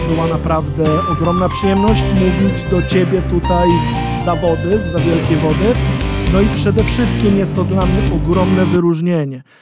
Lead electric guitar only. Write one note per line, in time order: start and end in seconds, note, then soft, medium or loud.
0.00 0.31 B4 loud
0.86 1.11 D6 loud
1.25 1.38 D6 loud
1.38 1.50 C#6 loud
1.51 1.63 C6 loud
1.63 1.76 G5 medium
1.77 1.89 A#5 medium
1.89 2.01 G5 loud
2.02 2.14 D5 loud
2.17 2.38 C5 medium
2.39 2.90 C5 loud
3.45 3.94 A#5 loud
3.94 4.19 G5 loud
4.21 4.33 F5 medium
4.33 4.48 D5 loud
4.48 4.71 C5 medium
4.73 5.22 C5 loud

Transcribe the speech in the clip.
była naprawdę ogromna przyjemność mówić do Ciebie tutaj z za wody, z za wielkiej wody. No i przede wszystkim jest to dla mnie ogromne wyróżnienie,